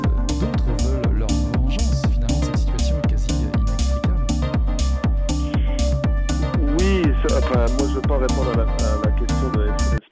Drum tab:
HH |--o---o---o---o-|--o---o---o--oo-|--o---o---o---o-|--o---o---o--oo-|
T2 |---o-----------o|---o------------|---o-----------o|---o------------|
CG |o-o-o-o-o-o-o-o-|o-o-o-o-o-o-o-o-|o-o-o-o-o-o-o-o-|o-o-o-o-o-o-o-o-|
BD |o---o---o---o---|o---o---o---o---|o---o---o---o---|o---o---o---o---|

HH |--o---o---o---o-|
T2 |---o-----------o|
CG |o-o-o-o-o-o-o-o-|
BD |o---o---o---o---|